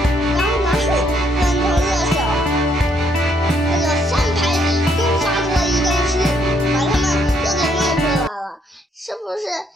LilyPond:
<<
  \new Staff \with { instrumentName = "Ambient pad" } { \time 4/4 \key e \dorian \tempo 4 = 87 << { b''1~ | b''1~ | b''2 r2 | } \\ { <a' d'' fis''>1 | <g' d'' e''>1 | fis''1 | } >> }
  \new Staff \with { instrumentName = "Clean electric guitar" } { \time 4/4 \key e \dorian d'8 fis'8 d'4 d'4 e'8 d'8 | d'8 e'8 d'4 d'4 e'8 d'8 | d'8 fis'8 d'4 d'4 e'8 d'8 | }
  \new Staff \with { instrumentName = "Overdriven electric guitar" } { \time 4/4 \key e \dorian <b, fis a d' fis'>8 <a d' fis'>8 <b, fis a d' fis'>8 <a d' fis'>8 <fis a d' fis'>8 <a d' fis'>8 <b, fis a d' fis'>8 <a d' fis'>8 | <e b d' g'>8 <b d' g'>8 <e b d' g'>8 <b d' g'>8 <e b d' g'>8 <b d' g'>8 <e b d' g'>8 <b d' g'>8 | <b, fis a d' fis'>8 <a d' fis'>8 <b, fis a d' fis'>8 <a d' fis'>8 <d a cis' fis'>8 <a cis' fis'>8 <d a cis' fis'>8 <a cis' fis'>8 | }
  \new Staff \with { instrumentName = "Analog synth bass" } { \clef bass \time 4/4 \key e \dorian b,,8. b,,8. b,,4 b,,4 d,8 | e,8. e,8. e,8 e,4. a,,8 | b,,8. b,,8. b,,8 d,8 d,4 g,,8 | }
  \new DrumStaff \with { instrumentName = "Drums" } \drummode { \time 4/4 <hh bd>8 hh8 <hh sn tamb>8 hh8 <hh bd>8 <hh bd>8 <hh sn tamb>8 hh8 | <hh bd>8 hh8 <hh sn tamb>8 hh8 <hh bd>8 hh8 <hh sn tamb>8 hh8 | <hh bd>8 hh8 <hh sn tamb>8 hh8 <hh bd>8 <hh bd>8 sn16 sn16 sn16 sn16 | }
>>